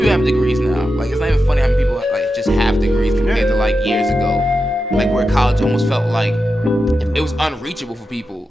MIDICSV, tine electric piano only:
0, 0, Header, 1, 2, 480
1, 0, Start_track
1, 0, Tempo, 697674
1, 25, Time_signature, 4, 2, 24, 8
1, 5750, End_track
2, 0, Start_track
2, 0, Title_t, "Tine electric piano"
2, 0, Program_c, 0, 4
2, 9, Note_on_c, 0, 57, 56
2, 14, Note_on_c, 0, 61, 55
2, 20, Note_on_c, 0, 62, 54
2, 21, Note_on_c, 0, 64, 55
2, 27, Note_on_c, 0, 71, 61
2, 697, Note_off_c, 0, 57, 0
2, 700, Note_off_c, 0, 61, 0
2, 703, Note_off_c, 0, 62, 0
2, 703, Note_off_c, 0, 64, 0
2, 707, Note_off_c, 0, 71, 0
2, 1690, Note_on_c, 0, 56, 73
2, 1696, Note_on_c, 0, 63, 80
2, 1702, Note_on_c, 0, 65, 79
2, 1706, Note_on_c, 0, 67, 74
2, 1709, Note_on_c, 0, 70, 84
2, 2548, Note_off_c, 0, 56, 0
2, 2551, Note_off_c, 0, 63, 0
2, 2554, Note_off_c, 0, 65, 0
2, 2556, Note_off_c, 0, 67, 0
2, 2558, Note_off_c, 0, 70, 0
2, 2650, Note_on_c, 0, 56, 57
2, 2653, Note_on_c, 0, 63, 62
2, 2661, Note_on_c, 0, 65, 52
2, 2663, Note_on_c, 0, 67, 57
2, 2671, Note_on_c, 0, 72, 64
2, 3010, Note_off_c, 0, 56, 0
2, 3012, Note_off_c, 0, 63, 0
2, 3016, Note_off_c, 0, 65, 0
2, 3017, Note_off_c, 0, 67, 0
2, 3021, Note_off_c, 0, 72, 0
2, 3375, Note_on_c, 0, 55, 53
2, 3378, Note_on_c, 0, 63, 62
2, 3384, Note_on_c, 0, 65, 59
2, 3389, Note_on_c, 0, 67, 63
2, 3395, Note_on_c, 0, 70, 69
2, 3420, Note_on_c, 0, 56, 73
2, 3433, Note_off_c, 0, 55, 0
2, 3734, Note_off_c, 0, 63, 0
2, 3737, Note_off_c, 0, 65, 0
2, 3740, Note_off_c, 0, 67, 0
2, 3743, Note_off_c, 0, 70, 0
2, 3755, Note_off_c, 0, 56, 0
2, 3852, Note_on_c, 0, 57, 71
2, 3856, Note_on_c, 0, 60, 61
2, 3860, Note_on_c, 0, 62, 55
2, 3864, Note_on_c, 0, 67, 66
2, 3870, Note_on_c, 0, 71, 76
2, 4039, Note_off_c, 0, 57, 0
2, 4041, Note_off_c, 0, 60, 0
2, 4043, Note_off_c, 0, 62, 0
2, 4045, Note_off_c, 0, 67, 0
2, 4048, Note_off_c, 0, 71, 0
2, 4569, Note_on_c, 0, 57, 74
2, 4573, Note_on_c, 0, 60, 73
2, 4579, Note_on_c, 0, 62, 68
2, 4582, Note_on_c, 0, 67, 76
2, 4589, Note_on_c, 0, 71, 91
2, 4758, Note_off_c, 0, 57, 0
2, 4760, Note_off_c, 0, 60, 0
2, 4763, Note_off_c, 0, 62, 0
2, 4764, Note_off_c, 0, 67, 0
2, 4767, Note_off_c, 0, 71, 0
2, 5750, End_track
0, 0, End_of_file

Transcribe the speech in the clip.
people have degrees now. Like it's not even funny how many people like just have degrees compared Yeah. to like years ago. Like where college almost felt like it was unreachable for people.